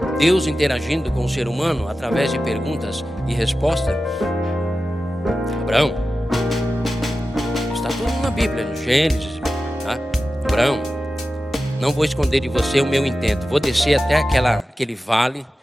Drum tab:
HH |------------|------------|------------|------------|
SD |------------|------------|------------|oo-oo-oo-oo-|
FT |------------|------------|------------|-----------o|
BD |------------|------------|------------|------------|

HH |x-x-x-x-x-x-|x-x-x-x-x-x-|x-x-x-x-x-x-|
SD |------o-----|------o-----|------o-----|
FT |------------|------------|------------|
BD |o---o-----o-|o---------o-|o---o-----o-|